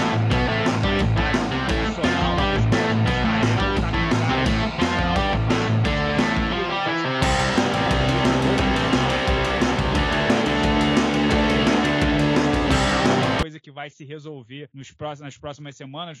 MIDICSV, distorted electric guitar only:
0, 0, Header, 1, 3, 480
1, 0, Start_track
1, 0, Key_signature, 0, "minor"
1, 0, Tempo, 345622
1, 437, Time_signature, 4, 2, 24, 8
1, 9077, Tempo, 342661
1, 18730, End_track
2, 0, Start_track
2, 0, Title_t, "Distorted electric guitar"
2, 0, Program_c, 0, 30
2, 0, Note_on_c, 0, 45, 93
2, 0, Note_on_c, 0, 57, 94
2, 143, Note_off_c, 0, 45, 0
2, 160, Note_on_c, 0, 45, 65
2, 180, Note_off_c, 0, 57, 0
2, 371, Note_off_c, 0, 45, 0
2, 411, Note_on_c, 0, 47, 96
2, 434, Note_on_c, 0, 59, 93
2, 651, Note_off_c, 0, 47, 0
2, 656, Note_on_c, 0, 45, 75
2, 667, Note_off_c, 0, 59, 0
2, 673, Note_on_c, 0, 57, 100
2, 900, Note_off_c, 0, 45, 0
2, 908, Note_off_c, 0, 57, 0
2, 914, Note_on_c, 0, 45, 70
2, 1108, Note_off_c, 0, 45, 0
2, 1153, Note_on_c, 0, 55, 94
2, 1159, Note_on_c, 0, 67, 97
2, 1389, Note_off_c, 0, 55, 0
2, 1392, Note_off_c, 0, 67, 0
2, 1392, Note_on_c, 0, 45, 60
2, 1587, Note_off_c, 0, 45, 0
2, 1613, Note_on_c, 0, 45, 97
2, 1637, Note_on_c, 0, 57, 93
2, 1841, Note_off_c, 0, 45, 0
2, 1858, Note_on_c, 0, 45, 73
2, 1871, Note_off_c, 0, 57, 0
2, 2060, Note_off_c, 0, 45, 0
2, 2093, Note_on_c, 0, 48, 82
2, 2098, Note_on_c, 0, 60, 90
2, 2325, Note_off_c, 0, 48, 0
2, 2330, Note_on_c, 0, 45, 97
2, 2335, Note_off_c, 0, 60, 0
2, 2340, Note_on_c, 0, 57, 103
2, 2557, Note_off_c, 0, 45, 0
2, 2582, Note_off_c, 0, 57, 0
2, 2825, Note_on_c, 0, 53, 93
2, 2828, Note_on_c, 0, 65, 96
2, 3292, Note_on_c, 0, 55, 83
2, 3304, Note_on_c, 0, 67, 100
2, 3305, Note_off_c, 0, 53, 0
2, 3307, Note_off_c, 0, 65, 0
2, 3539, Note_off_c, 0, 55, 0
2, 3544, Note_off_c, 0, 67, 0
2, 3546, Note_on_c, 0, 45, 72
2, 3745, Note_off_c, 0, 45, 0
2, 3780, Note_on_c, 0, 45, 78
2, 3790, Note_on_c, 0, 57, 95
2, 3985, Note_off_c, 0, 45, 0
2, 4002, Note_on_c, 0, 45, 69
2, 4028, Note_off_c, 0, 57, 0
2, 4213, Note_off_c, 0, 45, 0
2, 4238, Note_on_c, 0, 47, 91
2, 4251, Note_on_c, 0, 59, 93
2, 4492, Note_off_c, 0, 47, 0
2, 4498, Note_off_c, 0, 59, 0
2, 4498, Note_on_c, 0, 45, 92
2, 4505, Note_on_c, 0, 57, 98
2, 4721, Note_off_c, 0, 45, 0
2, 4737, Note_on_c, 0, 45, 78
2, 4745, Note_off_c, 0, 57, 0
2, 4941, Note_off_c, 0, 45, 0
2, 4964, Note_on_c, 0, 55, 82
2, 4990, Note_on_c, 0, 67, 104
2, 5215, Note_off_c, 0, 55, 0
2, 5223, Note_on_c, 0, 45, 67
2, 5228, Note_off_c, 0, 67, 0
2, 5424, Note_off_c, 0, 45, 0
2, 5459, Note_on_c, 0, 45, 95
2, 5464, Note_on_c, 0, 57, 114
2, 5695, Note_off_c, 0, 45, 0
2, 5705, Note_off_c, 0, 57, 0
2, 5711, Note_on_c, 0, 45, 75
2, 5908, Note_off_c, 0, 45, 0
2, 5953, Note_on_c, 0, 48, 77
2, 5965, Note_on_c, 0, 60, 82
2, 6176, Note_off_c, 0, 48, 0
2, 6182, Note_on_c, 0, 45, 95
2, 6194, Note_off_c, 0, 60, 0
2, 6199, Note_on_c, 0, 57, 106
2, 6416, Note_off_c, 0, 45, 0
2, 6433, Note_off_c, 0, 57, 0
2, 6643, Note_on_c, 0, 53, 83
2, 6658, Note_on_c, 0, 65, 107
2, 7134, Note_off_c, 0, 53, 0
2, 7141, Note_off_c, 0, 65, 0
2, 7159, Note_on_c, 0, 55, 94
2, 7168, Note_on_c, 0, 67, 100
2, 7392, Note_off_c, 0, 55, 0
2, 7395, Note_on_c, 0, 45, 78
2, 7396, Note_off_c, 0, 67, 0
2, 7589, Note_off_c, 0, 45, 0
2, 7633, Note_on_c, 0, 45, 87
2, 7636, Note_on_c, 0, 57, 91
2, 7855, Note_off_c, 0, 45, 0
2, 7870, Note_off_c, 0, 57, 0
2, 7872, Note_on_c, 0, 45, 67
2, 8067, Note_off_c, 0, 45, 0
2, 8113, Note_on_c, 0, 50, 92
2, 8128, Note_on_c, 0, 62, 104
2, 8587, Note_off_c, 0, 50, 0
2, 8594, Note_on_c, 0, 45, 89
2, 8595, Note_off_c, 0, 62, 0
2, 8605, Note_on_c, 0, 57, 112
2, 9056, Note_off_c, 0, 45, 0
2, 9061, Note_on_c, 0, 53, 90
2, 9064, Note_off_c, 0, 57, 0
2, 9069, Note_on_c, 0, 65, 109
2, 9290, Note_on_c, 0, 55, 106
2, 9302, Note_off_c, 0, 53, 0
2, 9306, Note_off_c, 0, 65, 0
2, 9313, Note_on_c, 0, 67, 109
2, 9533, Note_on_c, 0, 52, 90
2, 9537, Note_off_c, 0, 55, 0
2, 9545, Note_on_c, 0, 64, 110
2, 9548, Note_off_c, 0, 67, 0
2, 9778, Note_off_c, 0, 52, 0
2, 9785, Note_off_c, 0, 64, 0
2, 9792, Note_on_c, 0, 48, 84
2, 9800, Note_on_c, 0, 60, 80
2, 10017, Note_off_c, 0, 48, 0
2, 10032, Note_off_c, 0, 60, 0
2, 10034, Note_on_c, 0, 48, 91
2, 10062, Note_on_c, 0, 55, 99
2, 10085, Note_on_c, 0, 60, 105
2, 10727, Note_off_c, 0, 60, 0
2, 10733, Note_on_c, 0, 60, 92
2, 10752, Note_off_c, 0, 55, 0
2, 10758, Note_on_c, 0, 55, 79
2, 10786, Note_off_c, 0, 48, 0
2, 10792, Note_on_c, 0, 48, 82
2, 11924, Note_off_c, 0, 48, 0
2, 11930, Note_off_c, 0, 60, 0
2, 11941, Note_on_c, 0, 48, 97
2, 11943, Note_off_c, 0, 55, 0
2, 11982, Note_on_c, 0, 55, 101
2, 12005, Note_on_c, 0, 60, 103
2, 12629, Note_off_c, 0, 60, 0
2, 12646, Note_on_c, 0, 60, 95
2, 12653, Note_off_c, 0, 48, 0
2, 12662, Note_off_c, 0, 55, 0
2, 12679, Note_on_c, 0, 55, 78
2, 12708, Note_on_c, 0, 48, 66
2, 13831, Note_off_c, 0, 48, 0
2, 13837, Note_on_c, 0, 50, 86
2, 13843, Note_off_c, 0, 60, 0
2, 13860, Note_off_c, 0, 55, 0
2, 13870, Note_on_c, 0, 57, 105
2, 13905, Note_on_c, 0, 62, 108
2, 14548, Note_off_c, 0, 62, 0
2, 14553, Note_on_c, 0, 62, 81
2, 14583, Note_off_c, 0, 57, 0
2, 14589, Note_on_c, 0, 57, 75
2, 14617, Note_off_c, 0, 50, 0
2, 14623, Note_on_c, 0, 50, 74
2, 15734, Note_off_c, 0, 50, 0
2, 15751, Note_on_c, 0, 50, 91
2, 15756, Note_off_c, 0, 62, 0
2, 15769, Note_off_c, 0, 57, 0
2, 15786, Note_on_c, 0, 57, 93
2, 15814, Note_on_c, 0, 62, 89
2, 16464, Note_off_c, 0, 62, 0
2, 16476, Note_off_c, 0, 50, 0
2, 16481, Note_on_c, 0, 62, 77
2, 16493, Note_off_c, 0, 57, 0
2, 16515, Note_on_c, 0, 57, 72
2, 16533, Note_on_c, 0, 50, 79
2, 17668, Note_off_c, 0, 50, 0
2, 17673, Note_on_c, 0, 48, 96
2, 17682, Note_off_c, 0, 62, 0
2, 17699, Note_off_c, 0, 57, 0
2, 17718, Note_on_c, 0, 55, 94
2, 17741, Note_on_c, 0, 60, 116
2, 18391, Note_off_c, 0, 60, 0
2, 18397, Note_on_c, 0, 60, 94
2, 18422, Note_off_c, 0, 55, 0
2, 18427, Note_on_c, 0, 55, 78
2, 18456, Note_off_c, 0, 48, 0
2, 18461, Note_on_c, 0, 48, 75
2, 18730, Note_off_c, 0, 48, 0
2, 18730, Note_off_c, 0, 55, 0
2, 18730, Note_off_c, 0, 60, 0
2, 18730, End_track
3, 0, Start_track
3, 0, Title_t, "Muted distorted electric guitar strokes"
3, 2574, Note_on_c, 9, 29, 54
3, 2713, Note_off_c, 9, 29, 0
3, 6432, Note_on_c, 9, 29, 57
3, 6571, Note_off_c, 9, 29, 0
3, 18730, End_track
0, 0, End_of_file